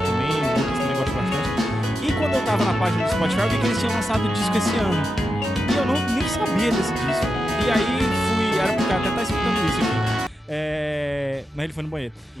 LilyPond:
<<
  \new Staff \with { instrumentName = "Clean electric guitar" } { \time 4/4 \key fis \dorian \tempo 4 = 117 a'8 a'16 e''16 cis''16 a'16 cis''8 a'8 cis''16 b'16 a'8 b'8 | b'16 e''16 a'16 b'16 gis'16 a'16 b'16 e''16 b'16 fis''16 e''16 gis'16 b'16 gis'16 a'16 b'16 | gis'8 gis'16 dis''16 b'16 gis'16 b'8 gis'8 cis''16 b'16 a'8 b'8 | b'16 dis''16 gis'16 b'16 gis'16 a'16 b'16 e''16 b'16 fis''16 e''16 gis'16 b'16 gis'16 a'16 cis''16 |
a'8 a'16 e''16 cis''16 a'16 cis''8 a'8 cis''16 b'16 a'8 b'8 | }
  \new Staff \with { instrumentName = "Trumpet" } { \time 4/4 \key fis \dorian a'4 gis'4 gis'4. r8 | a'2 b'8 cis''8 b'4 | gis'2 r4 fis'4 | dis'4 fis'4 gis'4. a'8~ |
a'4 gis'4 gis'4 fis'4 | }
  \new Staff \with { instrumentName = "Clean electric guitar" } { \time 4/4 \key fis \dorian << { fis'8 a8 cis'16 e'8. e'8 fis'8 a8 gis'8 | fis'4 a8 cis'16 e'8. cis'16 e'16 e'16 fis'16 a8 | e'16 fis'8. b8 dis'4 dis'4. | gis'4 b8 dis'4 dis'8 dis'8 fis'8~ |
fis'8 a8 e'4 e'8 fis'8 a8 cis'16 e'16 | } \\ { <fis, fis>4. cis2 fis,8 | fis,8 e4. fis,2 | gis,8 gis4. gis,4 gis,8 fis,8 | e,2 b,4. fis,8 |
fis4. cis2 fis,8 | } >> }
  \new Staff \with { instrumentName = "Picked electric bass" } { \clef bass \time 4/4 \key fis \dorian fis,8 dis16 e,4~ e,16 cis,16 fis16 e,8. a,8 r16 | fis,8 gis16 a,4~ a,16 fis,16 fis16 a,8. fis,8 r16 | gis,8 fis16 fis,4~ fis,16 dis,16 gis,16 fis,8. fis,8 r16 | e,8 cis16 dis,4~ dis,16 b,,16 e16 dis,8. f,16 fis,8~ |
fis,8 dis16 e,4~ e,16 cis,16 fis16 e,8. a,8 r16 | }
  \new DrumStaff \with { instrumentName = "Drums" } \drummode { \time 4/4 hh8 hh16 hh16 <hh sn>16 bd16 hh16 hh16 <hh bd>8 hh16 <hh bd>16 <hh sn>8 hh16 hh16 | <hh bd>8 hh16 hh16 <hh sn>8 hh8 <hh bd>8 hh16 <hh bd>16 <hh sn>8 <hh sn>16 hh16 | <hh bd>8 hh16 hh16 <hh sn>16 bd16 hh16 hh16 <hh bd>8 hh16 <hh bd>16 <hh sn>8 hh16 hh16 | <hh bd>8 hh16 hh16 <hh sn>8 hh8 <hh bd>8 hh16 <hh bd>16 <hh sn>8 <hh bd sn>16 hh16 |
hh8 hh16 hh16 <hh sn>16 bd16 hh16 hh16 <hh bd>8 hh16 <hh bd>16 <hh sn>8 <hh sn>16 hh16 | }
>>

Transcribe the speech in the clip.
também, o Lucas também gosta bastante. E quando eu tava na página do Spotify, eu vi que eles tinham lançado o disco esse ano. E eu não, nem sabia desse disco. E aí fui. Era pro cara até tá escutando isso aqui. É, mas ele foi no banheiro.